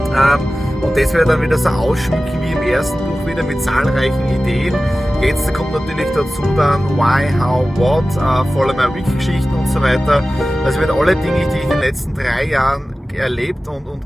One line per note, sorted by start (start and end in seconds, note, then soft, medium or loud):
0.00 1.22 C2 medium
0.00 1.22 C3 medium
0.00 0.37 G3 soft
0.00 2.15 G3 medium
0.00 1.26 C4 soft
0.00 0.38 D#4 soft
0.00 0.81 D#4 soft
0.00 1.23 D#4 medium
0.00 0.82 G4 soft
0.00 1.21 G4 soft
0.00 1.23 C5 medium
0.00 0.35 D5 medium
0.00 1.21 G5 medium
0.00 1.23 C6 medium
0.38 1.23 G3 soft
0.38 1.34 D#4 soft
0.82 1.24 D#4 soft
0.82 2.54 G4 medium
0.82 1.27 C5 medium
1.25 3.80 B1 medium
1.25 3.80 B2 medium
1.25 2.10 B3 medium
1.25 3.82 G4 medium
1.25 3.82 B4 medium
1.25 2.15 B4 medium
1.25 3.82 B5 medium
1.68 2.97 G3 soft
1.68 2.97 D4 soft
2.11 3.40 B3 soft
2.11 3.84 B3 soft
2.11 2.57 D#5 medium
2.54 3.80 D4 soft
2.54 3.41 G4 soft
2.54 3.49 D5 medium
2.98 3.82 G3 soft
2.98 3.93 D4 soft
3.41 3.83 B3 soft
3.41 5.14 G4 soft
3.84 6.40 C2 medium
3.84 6.41 C3 medium
3.84 4.69 A#3 medium
3.84 6.42 D#4 medium
3.84 6.43 A#4 medium
3.84 4.74 C5 medium
3.84 6.42 G5 medium
3.84 7.72 C6 medium
4.28 5.57 G3 soft
4.28 5.56 D#4 soft
4.70 6.53 A#3 soft
4.70 6.00 A#3 soft
4.70 5.55 D5 medium
5.14 6.41 D#4 soft
5.14 6.01 G4 soft
5.57 6.43 G3 soft
5.57 6.53 D#4 soft
6.00 6.44 A#3 soft
6.00 7.35 G4 soft
6.00 6.10 C5 medium
6.43 7.72 G1 medium
6.43 7.30 F3 medium
6.43 7.71 G3 medium
6.43 9.04 F4 medium
6.43 7.38 G4 medium
6.43 9.04 D5 medium
6.43 7.73 G5 soft
6.89 7.85 C4 soft
6.89 7.74 D4 soft
7.32 7.74 F3 soft
7.32 7.75 F4 soft
7.73 8.59 G1 medium
7.73 9.16 F3 medium
7.73 9.03 G3 medium
7.73 9.05 G5 soft
7.73 9.05 B5 medium
8.19 9.16 B3 soft
8.19 9.05 D4 soft
8.19 8.61 F5 medium
8.63 9.16 D4 soft
8.63 9.06 B4 soft
8.63 9.04 G5 medium
9.07 11.68 C2 loud
9.07 11.65 C3 medium
9.07 11.67 D#4 medium
9.07 11.81 C5 medium
9.07 11.67 G5 medium
9.07 11.67 A#5 medium
9.51 11.22 G3 medium
9.94 10.80 D#4 medium
10.39 11.24 G4 medium
10.39 11.29 A#4 medium
10.82 11.66 D#4 medium
11.25 11.68 G4 medium
11.25 11.71 C5 medium
11.68 11.81 D2 loud
11.68 11.81 D3 medium
11.68 11.81 F4 medium
11.68 11.81 D5 loud
11.68 11.81 G#5 medium
11.68 11.81 D6 medium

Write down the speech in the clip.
und das werde dann wieder so ausschmücken wie im ersten Buch wieder mit zahlreichen Ideen. Jetzt kommt natürlich dazu dann Why, How, What, uh, Follow My Week Geschichten und so weiter. Also ich werde alle Dinge, die ich in den letzten drei Jahren erlebt und, und